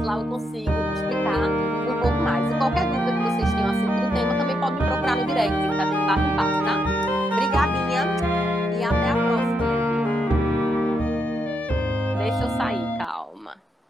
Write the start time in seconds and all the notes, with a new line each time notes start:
Already playing: D#3 A#3 D#4
0.66 D#3 G3 D#4 D#5, frame drum
1.11 C4 C5
1.33 G3 A#3 A#4, frame drum
1.72 G#3
2.03 D3 A#3 D4 D5, frame drum
2.48 D#4 D#5
2.71 F3 A#3 F4 F5, frame drum
2.94 G5
2.98 G4
3.17 G#4 G#5
3.41 G3 A#3 G4 G5, frame drum
3.88 D#4 D#5
4.11 F3 A#3 D4 D5, frame drum
4.45 G#3
4.79 D#3 G3 D#4 D#5, frame drum
5.02 G4 G5
5.27 F4 F5
5.45 G3 G4, frame drum
5.49 G5
5.69 A#4 A#5
5.92 G#4 G#5
6.15 G3 G4 G5, frame drum
6.39 A#4 A#5
6.61 G#4 G#5
6.85 G3 A#4 A#5, frame drum
7.07 C5 C6
7.30 A#4 A#5
7.51 F3 G#3 G#4 G#5, frame drum
7.98 G4 G5
8.21 G#3 F4 F5, frame drum
8.89 F3 A#3 D4 D5, frame drum
9.14 A#3 A#4
9.37 C4 C5
9.59 D3 A#3 A#4, frame drum
10.04 G#3 G#4
10.27 D#3 G3 A#3 G4, frame drum
10.98 D#5, frame drum
11.46 D5
11.69 G#2 C4 D#4 C5, frame drum
12.16 F5
12.39 A#2, frame drum
12.63 frame drum